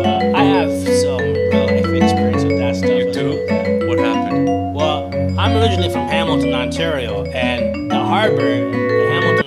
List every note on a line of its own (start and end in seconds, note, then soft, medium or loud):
0.04 3.87 F#2 medium
0.04 0.17 A3 medium
0.04 0.26 F#5 medium
0.20 0.33 G#3 medium
0.20 0.42 B4 medium
0.37 0.49 C#3 medium
0.37 0.58 C#4 medium
0.37 0.58 A4 medium
0.54 0.75 C#5 medium
0.86 0.99 B3 medium
0.86 1.07 B4 medium
1.19 1.31 C#3 soft
1.19 1.40 A4 medium
1.35 1.57 B4 medium
1.51 1.64 A3 medium
1.51 1.73 C#5 medium
1.68 1.80 G#3 medium
1.68 1.89 B4 medium
1.84 2.06 E4 medium
1.84 2.06 B4 medium
2.01 2.13 A3 medium
2.01 2.22 F#5 medium
2.17 2.29 G#3 medium
2.17 2.39 B4 medium
2.33 2.46 C#3 medium
2.33 2.55 C#4 medium
2.33 2.55 A4 medium
2.50 2.71 C#5 medium
2.83 2.95 B3 medium
2.83 3.04 B4 medium
3.15 3.28 C#3 medium
3.15 3.37 A4 medium
3.32 3.53 B4 medium
3.48 3.61 A3 medium
3.48 3.70 C#5 medium
3.65 3.78 G#3 medium
3.65 3.86 B4 medium
3.81 4.02 E4 medium
3.81 4.02 B4 medium
3.98 5.84 F#2 medium
3.98 4.10 C#4 medium
3.98 4.19 B5 medium
4.14 4.27 B3 medium
4.14 4.35 F5 medium
4.30 4.43 C#3 medium
4.30 4.52 C#4 medium
4.30 4.52 B4 medium
4.47 4.68 F5 medium
4.80 4.92 F4 medium
4.80 5.01 C#5 medium
4.80 5.01 F5 medium
5.12 5.25 C#3 soft
5.12 5.34 C#5 medium
5.29 5.50 C#5 medium
5.45 5.58 C#4 medium
5.45 5.67 F5 medium
5.62 5.74 B3 medium
5.62 5.83 F5 medium
5.78 5.99 F4 medium
5.78 5.99 C#5 medium
5.94 7.81 E2 medium
5.94 6.07 B3 medium
5.94 6.16 G#5 medium
6.11 6.23 G#3 medium
6.11 6.32 C#5 medium
6.27 6.39 C#3 medium
6.27 6.49 C#4 medium
6.27 6.48 B4 medium
6.43 6.65 D5 medium
6.76 6.89 C#4 soft
6.76 6.98 C#5 soft
6.76 6.98 C#5 medium
7.09 7.22 C#3 soft
7.09 7.30 B4 medium
7.26 7.47 C#5 medium
7.42 7.54 B3 medium
7.42 7.63 D5 medium
7.58 7.71 G#3 soft
7.58 7.79 C#5 medium
7.74 7.96 D4 soft
7.74 7.96 C#5 medium
7.90 9.42 A2 medium
7.90 8.03 A3 medium
7.90 8.12 E4 medium
7.90 9.42 F#4 medium
7.90 8.12 F#5 medium
8.08 8.20 G#3 medium
8.23 8.36 C#3 medium
8.23 8.45 A4 medium
8.23 8.45 B4 medium
8.40 8.61 C#4 medium
8.40 8.61 C#5 medium
8.73 8.86 B3 medium
8.73 8.94 B4 medium
8.89 9.11 A4 medium
8.89 9.11 B4 medium
9.06 9.18 C#3 medium
9.22 9.35 E3 medium
9.22 9.42 A4 medium
9.22 9.42 B4 medium
9.38 9.42 F#4 medium
9.38 9.42 C#5 medium